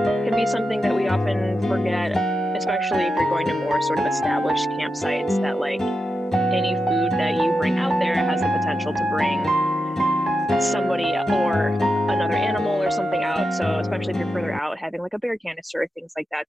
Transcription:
<<
  \new Staff \with { instrumentName = "Grand piano" } { \time 4/4 \key des \major \tempo 4 = 115 ees''8 f''4. r2 | ges''4 ges''8 aes''8 bes''4 bes''8 aes''8 | g''8 a''4. r2 | fis''4 fis''8 aes''8 a''4 a''8 fis''8 |
aes''4 aes''8 bes''8 c'''4 c'''8 aes''8 | f''4 f''8 aes''4 bes''8 aes''8 aes''8~ | aes''8 f''8 f''8 f''2 r8 | }
  \new Staff \with { instrumentName = "Nylon-string guitar" } { \time 4/4 \key des \major << { <aes ces' f'>4. <aes ces' f'>4. <aes ces' f'>8 r8 | <des' ees' bes'>4 r8 <des' ees' bes'>4 <des' ees' bes'>4 <c' f' a'>8~ | <c' f' a'>4. <ces' f' a'>4. <b f' a'>4 | <fis b cis'>4. <fis b cis'>4 <fis b cis'>4 <fis c' f'>8~ |
<fis c' f'>4. <ges c' f'>4. <ges c' f'>4 | <aes c' f'>4 r8 <aes c' f'>4 <aes c' f'>4 <bes des' ges'>8~ | <bes des' ges'>4. <ges bes c'>4. <ges bes c'>4 | } \\ { des2 aes,2 | ges2 des2 | d2 g2 | a,2 e2 |
aes,2 ees2 | des2 aes,2 | ees2 aes,2 | } >> }
>>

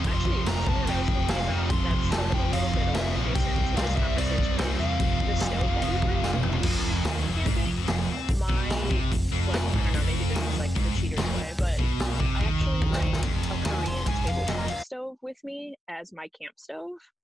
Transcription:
<<
  \new Staff \with { instrumentName = "Lead electric guitar" } { \time 4/4 \key c \mixolydian \tempo 4 = 146 c'''4 bes''8 a''8 g''4 f''8 r8 | c'''4 a''8 g''8 f''4 e''8 r8 | g''4 f''8 e''8 d''4 c''8 f''8~ | f''2.~ f''8 r8 |
\key c \dorian r1 | r1 | r1 | r1 |
r4 aes''8 c'''8 aes''8 f''8 ees''8 f''8 | }
  \new Staff \with { instrumentName = "Distorted electric guitar" } { \clef bass \time 4/4 \key c \mixolydian <f, c f>4 <f, c f>8 <f, c f>8 <f, c f>4 <f, c f>8 <f, c f>8 | <f, c f>4 <f, c f>8 <f, c f>8 <f, c f>4 <f, c f>8 <f, c f>8 | <c g c'>4 <c g c'>8 <c g c'>8 <c g c'>4 <c g c'>8 <c g c'>8 | <f, c f>4 <f, c f>8 <f, c f>8 <f, c f>4 <f, c f>8 <f, c f>8 |
\key c \dorian f,4 ees8 f,8 aes,8 f,8 f,8 r8 | r8 b,4 c8 f,8 f,4 aes,8 | f,4 ees8 f,8 aes,8 f,8 f,8 r8 | r8 b,4 c8 ees2 |
f,4 ees8 f,8 aes,8 f,8 f,8 r8 | }
  \new Staff \with { instrumentName = "Overdriven electric guitar" } { \clef bass \time 4/4 \key c \mixolydian <f, c f>4 <f, c f>8 <f, c f>8 <f, c f>4 <f, c f>8 <f, c f>8 | <f, c f>4 <f, c f>8 <f, c f>8 <f, c f>4 <f, c f>8 <f, c f>8 | <c g c'>4 <c g c'>8 <c g c'>8 <c g c'>4 <c g c'>8 <c g c'>8 | <f, c f>4 <f, c f>8 <f, c f>8 <f, c f>4 <f, c f>8 <f, c f>8 |
\key c \dorian f,4 ees8 f,8 aes,8 f,8 f,8 r8 | r8 b,4 c8 f,8 f,4 aes,8 | f,4 ees8 f,8 aes,8 f,8 f,8 r8 | r8 b,4 c8 ees2 |
f,4 ees8 f,8 aes,8 f,8 f,8 r8 | }
  \new Staff \with { instrumentName = "Overdriven electric guitar" } { \clef bass \time 4/4 \key c \mixolydian <f, c f>4 <f, c f>8 <f, c f>8 <f, c f>4 <f, c f>8 <f, c f>8 | <f, c f>4 <f, c f>8 <f, c f>8 <f, c f>4 <f, c f>8 <f, c f>8 | <c g c'>4 <c g c'>8 <c g c'>8 <c g c'>4 <c g c'>8 <c g c'>8 | <f, c f>4 <f, c f>8 <f, c f>8 <f, c f>4 <f, c f>8 <f, c f>8 |
\key c \dorian f,4 ees8 f,8 aes,8 f,8 f,8 r8 | r8 b,4 c8 f,8 f,4 aes,8 | f,4 ees8 f,8 aes,8 f,8 f,8 r8 | r8 b,4 c8 ees2 |
r1 | }
  \new Staff \with { instrumentName = "Picked electric bass" } { \clef bass \time 4/4 \key c \mixolydian f,,8 f,,8 f,,4 f,,8 f,,8 f,,8 f,,8 | f,,4 f,,4 f,,8 f,,8 f,,8 bes,,8 | c,8 c,8 c,4 c,8 c,8 c,8 e,8 | f,,4 f,,4 f,,8 f,,8 f,,8 f,,8 |
\key c \dorian f,,4 ees,8 f,,8 aes,,8 f,,8 f,,8 r8 | r8 b,,4 c,8 f,,8 f,,4 aes,,8 | f,,4 ees,8 f,,8 aes,,8 f,,8 f,,8 r8 | r8 b,,4 c,8 ees,2 |
f,,4 ees,8 f,,8 aes,,8 f,,8 f,,8 r8 | }
  \new DrumStaff \with { instrumentName = "Drums" } \drummode { \time 4/4 <cymc bd>8 bd8 <cymc sn>8 bd8 cymc8 bd8 <cymc sn>4 | <cymc bd>8 bd8 <cymc sn>8 bd8 cymc8 bd8 <cymc sn>4 | <cymc bd>8 bd8 <cymc sn>8 bd8 cymc8 bd8 <cymc sn>4 | <cymc bd>8 bd8 <cymc sn>8 bd8 cymc8 bd8 sn16 tommh16 toml16 tomfh16 |
<cymc bd>4 <hho sn>4 <hho bd>4 <hho sn>4 | <hho bd>8 bd8 <hho sn>8 bd8 <hho bd>4 <hho sn>8 bd8 | <hho bd>4 <hho sn>4 <hho bd>4 <hho sn>4 | <hho bd>8 bd8 <hho sn>8 bd8 bd8 bd8 bd16 sn16 bd16 sn16 |
<bd cymr>8 cymr8 <cymr sn>8 cymr8 <bd cymr>8 cymr8 <cymr sn>8 cymr8 | }
>>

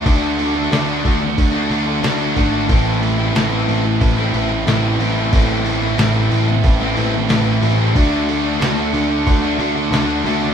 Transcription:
<<
  \new Staff \with { instrumentName = "Distorted electric guitar" } { \time 4/4 \key a \dorian \tempo 4 = 91 <d a d' fis'>8. <a d' fis'>16 <d a d' fis'>16 <a d' fis'>4 <a d' fis'>16 <d a d' fis'>8 <d a d' fis'>8 <d a d' fis'>16 <a d' fis'>16 | <a, e a c' e'>8. <a c' e'>16 <a, e a c' e'>16 <a c' e'>4 <a c' e'>16 <e a c' e'>8 <a, e a c' e'>8 <e a c' e'>16 <a c' e'>16 | <a, e a c' e'>8. <a c' e'>16 <a, e a c' e'>16 <a c' e'>4 <a c' e'>16 <e a c' e'>8 <a, e a c' e'>8 <e a c' e'>16 <a c' e'>16 | <d a d' fis'>8. <a d' fis'>16 <d a d' fis'>16 <a d' fis'>4 <a d' fis'>16 <d a d' fis'>8 <d a d' fis'>8 <d a d' fis'>16 <a d' fis'>16 | }
  \new Staff \with { instrumentName = "Distorted electric guitar" } { \time 4/4 \key a \dorian <d a d' fis'>8 <d a d' fis'>16 <a d' fis'>16 <d a d' fis'>16 <a d' fis'>16 <d a d' fis'>8. <a d' fis'>16 <d a d' fis'>16 <a d' fis'>16 <d a d' fis'>8 <d a d' fis'>16 <a d' fis'>16 | <a, e a c' e'>8 <e a c' e'>16 <a c' e'>16 <a, e a c' e'>16 <a c' e'>16 <e a c' e'>8. <a c' e'>16 <e a c' e'>16 <a c' e'>16 <a, e a c' e'>8 <e a c' e'>16 <a c' e'>16 | <a, e a c' e'>8 <e a c' e'>16 <a c' e'>16 <a, e a c' e'>16 <a c' e'>16 <e a c' e'>8. <a c' e'>16 <e a c' e'>16 <a c' e'>16 <a, e a c' e'>8 <e a c' e'>16 <a c' e'>16 | <d a d' fis'>8 <d a d' fis'>16 <a d' fis'>16 <d a d' fis'>16 <a d' fis'>16 <d a d' fis'>8. <a d' fis'>16 <d a d' fis'>16 <a d' fis'>16 <d a d' fis'>8 <d a d' fis'>16 <a d' fis'>16 | }
  \new Staff \with { instrumentName = "Distorted electric guitar" } { \clef bass \time 4/4 \key a \dorian <d a d'>4 <d a d'>8 <d a d'>8 <d a d'>4 <d a d'>8 <d a d'>8 | <a, e a>4 <a, e a>8 <a, e a>8 <a, e a>4 <a, e a>8 <a, e a>8 | <a, e a>4 <a, e a>8 <a, e a>8 <a, e a>4 <a, e a>8 <a, e a>8 | <d a d'>4 <d a d'>8 <d a d'>8 <d a d'>4 <d a d'>8 <d a d'>8 | }
  \new Staff \with { instrumentName = "Picked electric bass" } { \clef bass \time 4/4 \key a \dorian d,4 d,8 d,8 d,8 d,8 d,8 gis,,8 | a,,4 a,,8 a,,8 a,,8 a,,8 a,,8 a,,8 | a,,4 a,,8 a,,8 a,,8 a,,8 a,,8 a,,8 | d,4 d,8 d,8 d,8 d,8 d,8 d,8 | }
  \new DrumStaff \with { instrumentName = "Drums" } \drummode { \time 4/4 <cymc bd>8 cymc8 <cymc sn>8 <cymc bd>8 <cymc bd>8 cymc8 <cymc sn>8 <cymc bd sn>8 | <cymc bd>8 cymc8 <cymc sn>8 cymc8 <cymc bd>8 cymc8 <cymc sn>8 cymc8 | <cymc bd>8 cymc8 <cymc sn>8 cymc8 <cymc bd>8 cymc8 <cymc sn>8 cymc8 | <cymc bd>8 cymc8 <cymc sn>8 cymc8 <cymc bd>8 cymc8 <cymc sn>8 <cymc sn>16 sn16 | }
>>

